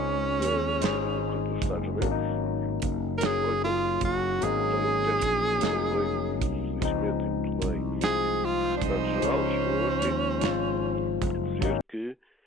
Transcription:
Already playing: fretless electric bass C#2, tine electric piano G#3 C4 D#4 G#4 C5, tenor saxophone C#4
0.42 fretless electric bass D#2, closed hi-hat
0.81 fretless electric bass G#1, tine electric piano G#3 D#4 C5, snare, closed hi-hat
0.85 tine electric piano G#4
1.62 fretless electric bass F#1, kick, closed hi-hat
2.01 fretless electric bass G#1, tine electric piano F#3 A#3 C#4, kick, closed hi-hat
2.05 tine electric piano D4
2.12 tine electric piano D#4
2.82 fretless electric bass F#1, kick, closed hi-hat
3.18 tine electric piano F#3, tenor saxophone A#4, closed hi-hat
3.22 tine electric piano A#3 C#4 G#4, tenor saxophone G#4, snare
3.64 tenor saxophone F4
4.01 fretless electric bass F#1, tenor saxophone F#4, kick, closed hi-hat
4.41 fretless electric bass G#1, tine electric piano F#3 A#3 C4, tenor saxophone G#4, closed hi-hat
4.45 tine electric piano D#4
4.50 tine electric piano C#4
5.21 fretless electric bass A#1, kick, closed hi-hat
5.61 fretless electric bass F1, tine electric piano F#3 A#3 C#4, snare, closed hi-hat
5.65 tine electric piano D#4
6.42 fretless electric bass C2, kick, closed hi-hat
6.81 fretless electric bass C#2, tine electric piano F3 G#3 C4, kick, closed hi-hat
6.85 tine electric piano D#4
7.62 fretless electric bass C2, kick, closed hi-hat
8.01 tine electric piano F3 G#3 C4, horn section G#3 F4 C5, tenor saxophone G#4, snare, closed hi-hat
8.05 tine electric piano F4
8.45 tenor saxophone F4
8.77 tenor saxophone D4
8.82 fretless electric bass C2, tenor saxophone D#4, kick, closed hi-hat
9.20 fretless electric bass C#2, tine electric piano F3 G#3 C5, closed hi-hat
9.25 tenor saxophone C#4, tine electric piano D#4
10.02 fretless electric bass D#2, closed hi-hat
10.41 fretless electric bass G#1, tine electric piano F3 G#3 F4 C5, snare, closed hi-hat
11.22 fretless electric bass F#1, kick, closed hi-hat
11.61 fretless electric bass G#1, tine electric piano F#3 A#3 C4, kick, closed hi-hat
11.65 tine electric piano D#4
11.70 tine electric piano C#4

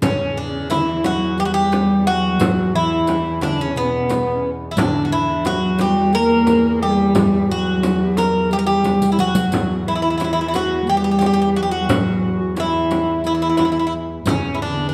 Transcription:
0.01 double bass E2, cello C#3, clarinet C#4, bouzouki C#4, riq, frame drum
0.11 clarinet D4
0.18 clarinet C#4
0.27 clarinet D4
0.33 clarinet C#4
0.37 bouzouki D4
0.42 clarinet D4
0.50 clarinet C#4
0.69 cello E3, clarinet E4, bouzouki E4, riq, frame drum
1.04 cello F#3, bouzouki F#4, riq, frame drum
1.38 cello G3, clarinet G4, bouzouki G4, riq
1.45 bouzouki F#4
1.52 cello G3, clarinet G4, bouzouki G4
1.72 riq, frame drum
1.99 clarinet G4
2.06 cello F#3, clarinet F#4, bouzouki F#4
2.40 riq, frame drum
2.75 cello E3, clarinet E4, bouzouki E4
3.07 riq, frame drum
3.26 clarinet E4
3.41 cello D3, bouzouki D4, riq, frame drum
3.59 cello C#3, clarinet C#4, bouzouki C#4
3.76 cello B2, clarinet B3, bouzouki B3, riq
3.85 clarinet C#4
3.92 clarinet B3
4.01 clarinet C#4
4.09 clarinet B3, riq, frame drum
4.36 clarinet C#4
4.71 bouzouki E4
4.77 double bass E2, cello D3, clarinet D4, bouzouki D4, riq, frame drum
5.05 bouzouki F#4
5.11 cello E3, bouzouki E4
5.45 cello F#3, clarinet F#4, bouzouki F#4, riq, frame drum
5.78 cello G3, bouzouki G4, riq, frame drum
6.13 cello A#3, clarinet A#4, bouzouki A#4, riq
6.47 riq, frame drum
6.81 cello G3, clarinet G4, bouzouki G4
7.15 riq, frame drum
7.32 clarinet G4
7.48 cello F#3, clarinet F#4, bouzouki F#4
7.83 riq, frame drum
8.00 clarinet G4
8.17 clarinet A#4, bouzouki A#4, riq, frame drum
8.51 cello G3, clarinet G4, bouzouki G4, riq
8.59 bouzouki A#4
8.65 cello G3, clarinet G4, bouzouki G4
8.84 riq, frame drum
9.02 riq
9.12 bouzouki E4
9.19 cello F#3, clarinet F#4, bouzouki F#4, riq
9.35 riq
9.52 double bass E2, riq, frame drum
9.80 clarinet F#4
9.86 cello E3, clarinet E4, bouzouki E4
9.95 bouzouki E4
10.02 bouzouki E4
10.10 bouzouki E4
10.18 bouzouki E4, riq, frame drum
10.24 bouzouki E4
10.33 bouzouki E4
10.41 bouzouki E4
10.48 bouzouki E4
10.53 clarinet F#4, bouzouki F#4, riq, frame drum
10.82 cello A#3
10.87 cello G3, clarinet G4, bouzouki G4, riq
10.97 bouzouki G4
11.04 bouzouki G4
11.11 bouzouki G4
11.19 bouzouki G4, riq, frame drum
11.26 bouzouki G4
11.34 bouzouki G4
11.42 bouzouki G4
11.56 cello F#3, bouzouki F#4
11.63 bouzouki G4
11.69 cello F#3, clarinet F#4, bouzouki F#4
11.89 riq, frame drum
12.40 clarinet F#4
12.56 cello E3, clarinet E4, bouzouki E4, riq, frame drum
12.91 riq, frame drum
13.24 cello E3, clarinet E4, bouzouki E4, riq
13.35 bouzouki E4
13.42 bouzouki E4
13.49 bouzouki E4
13.57 bouzouki E4, riq, frame drum
13.65 bouzouki E4
13.72 bouzouki E4
13.79 bouzouki E4
13.87 bouzouki E4
14.26 double bass E2, cello C#3, clarinet C#4, bouzouki C#4, riq, frame drum
14.54 bouzouki E4
14.59 cello D3, clarinet D4, bouzouki D4
14.67 clarinet C#4
14.77 clarinet B3
14.87 clarinet C#4, bouzouki D4

